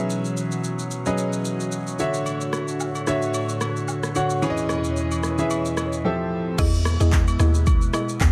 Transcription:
Already playing: B2 E3 F#3 C#4 F#4 G#4 B4 C#5 E5
0.10 shaker
0.25 shaker
0.37 shaker
0.52 shaker
0.64 shaker
0.79 shaker
0.91 shaker
1.06 F#3 C#4 G#4 B4 D#5, shaker
1.18 shaker
1.33 shaker
1.45 shaker
1.60 shaker
1.72 shaker
1.87 shaker
1.99 A2 D3 D4 F#4 C#5 E5, shaker
2.14 shaker
2.26 high agogo, shaker
2.41 shaker
2.53 cross-stick, high agogo, shaker
2.68 shaker
2.80 low woodblock, shaker
2.95 high agogo, shaker
3.07 D3 D4 F#4 C#5 E5, cross-stick, shaker
3.22 shaker
3.34 high agogo, shaker
3.49 shaker
3.61 cross-stick, high agogo, shaker
3.76 shaker
3.88 low woodblock, shaker
4.03 cross-stick, shaker
4.15 D3 D4 F#4 C#5 F#5, high agogo, shaker
4.30 shaker
4.42 E2 B2 E3 C#4 E4 G#4 B4 C#5, high agogo, shaker
4.50 D#5
4.57 shaker
4.69 cross-stick, high agogo, shaker
4.84 shaker
4.97 shaker
5.11 high agogo, shaker
5.23 cross-stick, shaker
5.38 E3 C#4 G#4 B4 E5, shaker
5.50 high agogo, shaker
5.65 shaker
5.77 cross-stick, high agogo, shaker
5.93 shaker
6.04 A2 F3 C4 E4 G4 A4 E5
6.58 E2 B2 G#3 B3 E4 G#4 D#5, kick, crash, high agogo, shaker
6.74 shaker
6.85 cross-stick, high agogo, shaker
7.00 E2 E4 G#4 D#5, shaker
7.12 kick, clap, shaker
7.28 high agogo, shaker
7.39 D#2 E4 G#4 D#5, cross-stick, shaker
7.55 shaker
7.67 kick, high agogo, shaker
7.82 shaker
7.93 E4 G#4 D#5, cross-stick, high agogo, shaker
8.09 shaker
8.21 E2, kick, clap, low woodblock, shaker

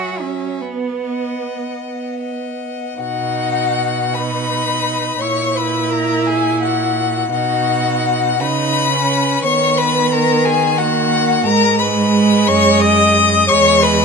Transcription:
Already playing: F#3 F#4 E5 G#5
0.21 C#4
0.61 B3
1.02 D#5 F#5
1.81 B3
2.21 D#5 F#5
2.98 B2 D#4 F#4 F#5
4.14 D#4 B4 B5
5.20 A#2 E4 C#5 C#6
5.56 B4 B5
5.90 A#4 A#5
6.26 G#4 G#5
6.62 F#4 F#5
7.31 B2 D#4 F#4 F#5
8.40 C#3 D#4 B4 B5
8.92 C#4
9.43 D#3 B3 C#5 C#6
9.78 B4 B5
10.12 A#4 A#5
10.45 G#4 G#5
10.78 A#3 F#4 F#5
11.45 G#2 G#3 A#4 A#5
11.79 B4 B5
12.47 F#2 C#5 C#6
12.80 D#5 D#6
13.48 E2 G#3 C#5 C#6
13.82 B4 B5

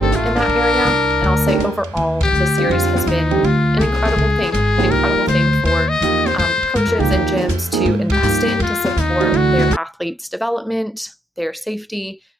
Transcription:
Already playing: G1
0.00 D#3 A3 C4 D4 G4 A4
0.11 A1 A3, hi-hat pedal, ride
0.15 F4
0.25 snare
0.35 D4, snare, ride
0.40 A#4
0.48 A#1, ride
0.74 ride
0.85 C2, hi-hat pedal, ride
1.10 ride
1.22 D2, ride
1.46 D#3 A3 D4 G4, snare
1.58 F2, hi-hat pedal, ride
1.84 ride
1.95 D#2, ride
2.21 G4, kick, ride
2.32 D2, hi-hat pedal
2.58 D3 G3 C4 F4, ride
2.69 F2 F4, ride
2.83 snare
2.95 snare
3.06 D#2 D#4, hi-hat pedal, ride
3.31 D3 G3 C4 G4, ride
3.43 D2 F4, ride
3.78 C2 G4 G#4, hi-hat pedal, ride
3.93 snare
4.05 snare, ride
4.16 C#2, ride
4.42 snare
4.52 G#1 G#4, hi-hat pedal, ride
4.78 F3 A#3 D#4 G4, snare
4.91 C2 A#4, ride
5.15 muted upright bass stroke
5.27 D2 C5, hi-hat pedal, ride
5.53 ride
5.64 D#2 C5, ride
5.89 D#5
6.01 E2 F3 A#3 D#4 G4, hi-hat pedal, ride
6.26 C5, snare, ride
6.38 F2 C5, ride
6.62 muted upright bass stroke, ride
6.75 G#2 A#4, hi-hat pedal, ride
6.87 F2
6.99 C#2 F3 A#3 D#4 G4, kick, ride
7.11 D#2, ride
7.37 snare
7.48 F2, hi-hat pedal, ride
7.72 F3 A#3 D#4 G#4, ride
7.85 G#2, ride
8.10 G4, kick, ride
8.22 G2 F3 A#3 D#4 G4, hi-hat pedal
8.47 snare
8.59 F2 F4, ride
8.85 snare
8.96 D#2 D#4, hi-hat pedal, ride
9.20 E3 A3 D4 F#4, ride
9.32 D2, ride
9.37 F#4
9.58 snare
9.70 C2, hi-hat pedal, ride

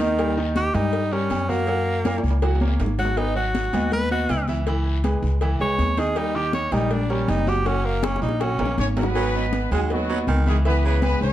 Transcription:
Already playing: D#2
0.00 D#3 D#4 D#5, cowbell, low agogo, short guiro
0.18 G3 G4 A#4, cowbell, high conga, low agogo, long guiro
0.37 D#3 D#4 D#5, high conga
0.56 G4, cowbell, high conga, low agogo, short guiro
0.74 G2 G3 D#4 G4 A#4, cowbell, high conga, low conga, low agogo, short guiro
0.93 cowbell, high conga, long guiro
1.12 G3 C#4 G4 A#4, high conga, low agogo
1.30 F#2, cowbell, high conga, low agogo, short guiro
1.49 F#3 A#3 F#4 F#5, high conga, short guiro
1.67 F#3 F#4 F#5, cowbell, high conga, low agogo, long guiro
1.86 high conga
2.05 A#3 A#4 C#5, cowbell, high conga, high timbale, low agogo, short guiro
2.18 high timbale
2.23 C#2, high conga, short guiro
2.31 high timbale
2.42 F#3 F#4 F#5, cowbell, high conga, high timbale, low agogo, long guiro
2.55 low timbale
2.61 A#3 A#4 C#5, high conga, low agogo
2.67 low timbale
2.79 G#1, cowbell, low timbale, short guiro
2.86 low conga
2.99 F#3 F#4 F#5, cowbell, low conga, low agogo, short guiro
3.05 low timbale
3.17 B3 D#4 B4 D#5, cowbell, low agogo, long guiro
3.35 F#3 F#4 F#5, high conga
3.55 cowbell, high conga, low agogo, short guiro
3.73 D#2 B3 B4 D#5, cowbell, high conga, low conga, low agogo, short guiro
3.92 B4, cowbell, high conga, low conga, long guiro
4.11 B3 F#4 B4 D#5, high conga, low agogo
4.29 C#2, cowbell, high conga, low agogo, short guiro
4.48 E3 E4 E5, high conga, short guiro
4.66 E3 E4 E5, cowbell, high conga, low agogo, long guiro
4.86 high conga
5.04 G#3 G#4 B4, cowbell, high conga, low agogo, short guiro
5.22 C#2, high conga, short guiro
5.41 E3 E4 E5, cowbell, high conga, low agogo, long guiro
5.60 C#2 G#3 G#4 B4 C#5, high conga, low agogo
5.78 D#2, cowbell, high conga, short guiro
5.97 D#3 D#4 G#4 D#5, cowbell, high conga, low agogo, short guiro
6.16 G3 D#4 G4 A#4, cowbell, high conga, low agogo, long guiro
6.35 D#3 D#4 G4 D#5, high conga
6.53 C#5, cowbell, high conga, low agogo, short guiro
6.72 A#1 G3 D#4 G4 A#4, cowbell, high conga, low conga, low agogo, short guiro
6.91 D4, cowbell, high conga, low conga, long guiro
7.09 G3 C#4 G4 A#4, high conga, low agogo
7.28 F#1 D#4, cowbell, high conga, low agogo, short guiro
7.47 F#3 F#4 G4 F#5, high conga, short guiro
7.66 F#3 C#4 F#4 F#5, cowbell, low agogo, long guiro
7.84 A#3, high conga
8.03 A#3 C#4 A#4 C#5, cowbell, high bongo, high conga, low agogo, short guiro
8.16 high bongo
8.22 A#1 D#4, high conga, high timbale, short guiro
8.29 high bongo
8.40 F#3 C#4 F#4 F#5, cowbell, high bongo, high conga, low agogo, long guiro
8.59 A#1 A#3 A#4 C#5, high conga, low timbale, low agogo
8.66 low bongo
8.78 G#1 C#4 C#5, cowbell, high conga, short guiro
8.97 F#3 B3 F#4 B4 F#5, cowbell, high conga, low timbale, low agogo, short guiro
9.03 low bongo
9.10 low timbale
9.15 F#3, cowbell, high conga, low agogo, long guiro
9.34 B3 B4 D#5, high conga
9.53 cowbell, high conga, low agogo, short guiro
9.71 D#2 F#3 G#3 F#4 G#4 F#5, cowbell, high conga, low conga, low agogo, short guiro
9.90 F#3 B3 F#4 B4 D#5, cowbell, high conga, long guiro
10.09 F#3 B3 B4 D#5, high conga, low agogo
10.27 C#2 D#3, cowbell, high conga, low timbale, low agogo, short guiro
10.46 E3 G#3 E4 G#4 E5, high conga, short guiro
10.65 E3 B3 E4 B4 E5, cowbell, high conga, low agogo, long guiro
10.84 C#3 B3 B4, high conga
11.02 G#3 B3 G#4 B4, cowbell, high conga, low agogo, short guiro
11.21 C#2 C#4 C#5, high conga, short guiro

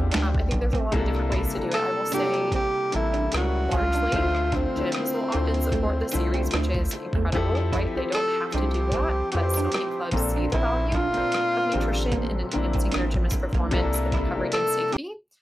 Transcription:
Already playing: E2 D3 C4 D4 E4 F4 G4
0.11 D2 D4, finger snap, snare, closed hi-hat
0.35 kick
0.51 B1, muted clean electric guitar stroke, kick, closed hi-hat
0.73 C4, kick, closed hi-hat
0.92 C2 C3 G3 A#3 D4 E4, kick, closed hi-hat
0.96 A4
1.15 cross-stick
1.32 E4, kick, cross-stick, closed hi-hat
1.54 A1 C3 G3 A#3 D4 E4
1.58 A4
1.72 A4, cross-stick, closed hi-hat
2.11 C3 G3 A#3 D4 E4 G4, closed hi-hat
2.16 A4
2.34 closed hi-hat
2.52 C4 G4, kick, closed hi-hat
2.92 A1 C3 G3 A#3 D4 E4 A4, muted clean electric guitar stroke, closed hi-hat
3.13 D4, closed hi-hat
3.32 C#2 C#3 G3 E4 A#4, muted clean electric guitar stroke, cross-stick, closed hi-hat
3.36 F#4 C#5
3.71 C#2 C#4, kick, closed hi-hat
3.77 F4
3.94 D4
4.12 D2 D3 A3 C4 F4 C5 E5, kick, closed hi-hat
4.35 cross-stick
4.52 C4 D4, kick, cross-stick, closed hi-hat
4.74 D2 D3 A3 E4 F4
4.79 C5
4.92 cross-stick, closed hi-hat
5.32 D2 D3 A3 C4 E4 F4, closed hi-hat
5.37 C5
5.54 closed hi-hat
5.72 A3, kick, closed hi-hat
6.12 C2 D3 A3 E4 F4 C5, muted clean electric guitar stroke, closed hi-hat
6.34 C4, closed hi-hat
6.51 D2 D4, cross-stick, closed hi-hat
6.75 kick
6.91 muted clean electric guitar stroke, closed hi-hat
7.13 E2 A3, kick
7.32 F2 F3 C4 E4 G4, kick, closed hi-hat
7.37 A4
7.55 cross-stick
7.73 E4, kick, cross-stick, closed hi-hat
7.94 C2 F3 C4 E4 G4 C5
8.12 A4, cross-stick, closed hi-hat
8.47 A4
8.52 C2 F3 C4 D4 E4 G4, closed hi-hat
8.56 C5
8.74 closed hi-hat
8.92 C4, kick, closed hi-hat
9.32 F2 F3 C4 E4 G4, muted clean electric guitar stroke, closed hi-hat
9.36 B4
9.43 C5
9.54 D4, closed hi-hat
9.72 muted clean electric guitar stroke, cross-stick, closed hi-hat
10.11 A#1 A#2 A#3 C4 D4, kick, closed hi-hat
10.16 A4
10.36 D4
10.52 A#1 C4 E4, kick, closed hi-hat
10.89 E4, kick, closed hi-hat
10.94 D4 F4, cross-stick
11.13 A#2 A#3 C4 D4, closed hi-hat
11.17 A1 C5
11.32 cross-stick, closed hi-hat
11.72 A1 D3 A#3 C4 D4, closed hi-hat
11.77 G4
11.83 A4
12.12 A#3, kick, closed hi-hat
12.52 D3 A#3 C4, muted clean electric guitar stroke, closed hi-hat
12.56 A#1 D4 E4
12.73 C4, kick, closed hi-hat
12.92 A1 D4, cross-stick, closed hi-hat
13.14 kick
13.31 muted clean electric guitar stroke, kick, closed hi-hat
13.53 B1 A#3, kick, closed hi-hat
13.71 C2 C3 G3 A#3 D4 E4, kick, closed hi-hat
13.76 A4
13.94 cross-stick
14.12 E4, kick, cross-stick, closed hi-hat
14.34 A1 C3 G3 A#3 D4 E4
14.38 A#4
14.52 A4, cross-stick, closed hi-hat
14.92 C3 G3 A#3 D4 G4, closed hi-hat

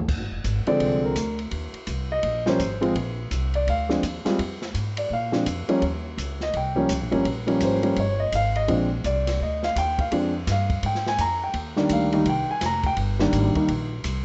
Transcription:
0.08 A#1, kick, crash
0.20 G#1
0.32 F1
0.44 G#1, kick, hi-hat pedal, ride
0.66 D3 F3 G#3 C4 D5, muted upright bass stroke, ride
0.80 C2, kick, ride
1.04 A#4
1.16 D2, kick, hi-hat pedal, ride
1.39 ride
1.51 D#2, kick, ride
1.73 muted upright bass stroke, ride
1.87 C2, kick, hi-hat pedal, ride
2.12 D#5
2.23 A#1, kick, ride
2.46 F3 G3 A#3 C#4 C5, snare
2.59 G#1, kick, hi-hat pedal, ride
2.81 F3 G#3 C4 F4, ride
2.95 A#1, kick, ride
3.31 C2, kick, hi-hat pedal, ride
3.54 D5, ride
3.67 D2 F5, kick, ride
3.89 F3 G#3 C4 D4, snare
4.03 D#2, kick, hi-hat pedal, ride
4.25 G3 G#3 C4 F4, muted upright bass stroke, snare, ride
4.39 F2, kick, ride
4.62 snare
4.74 G#2, kick, hi-hat pedal, ride
4.97 D5, ride
5.10 A#2 F5, kick
5.32 F3 G#3 C4 D4, snare
5.46 F2, kick, hi-hat pedal, ride
5.68 F3 G3 A#3 C#4, muted upright bass stroke, ride
5.82 D#2, kick, ride
6.17 C#2, kick, hi-hat pedal, ride
6.41 D#5, snare
6.54 C2 G5, kick, ride
6.75 F3 G3 A#3 C#4
6.89 C#2, kick, hi-hat pedal, ride
7.01 A#1
7.11 G1 F3 G3 A#3 C#4, ride
7.25 A#1, kick, ride
7.47 F3 G3 A#3 C#4, ride
7.60 G#1 C5, kick, hi-hat pedal, ride
7.82 F3 G3 A#3 C#4, ride
7.96 G1 C#5, kick, ride
8.20 D#5
8.32 G#1 F5, kick, hi-hat pedal, ride
8.55 D#5, ride
8.68 A#1 F3 G#3 C4 D4, kick, ride
9.04 C2 D5, kick, hi-hat pedal, ride
9.27 snare, ride
9.40 D2 D#5, kick
9.63 F5, snare
9.76 D#2 G5, kick, hi-hat pedal, ride
9.99 F5, kick, ride
10.11 F2 F3 G#3 C4 D4, kick, ride
10.47 G2, kick, snare, hi-hat pedal, ride
10.52 F5
10.70 kick, ride
10.83 G#2 G5, kick, ride
10.95 snare
11.07 G#5, snare
11.18 F2 A#5, kick, hi-hat pedal, ride
11.44 G5
11.54 D#2, kick, ride
11.76 D#3 G3 A#3 D4, snare
11.89 D2 F5, kick, hi-hat pedal, ride
12.12 D#3 G3 A#3 D#4, ride
12.26 C2 G5, kick, ride
12.48 G#5, muted upright bass stroke
12.61 F1, kick, snare, hi-hat pedal, ride
12.66 A#5
12.83 G5, kick, ride
12.97 G1, kick, ride
13.19 D#3 G3 A#3 D4, snare
13.33 G#1, kick, hi-hat pedal, ride
13.55 D#3 G3 A#3 D#4, muted upright bass stroke, kick, ride
13.68 A#1, kick, ride
14.04 C2, kick, hi-hat pedal, ride

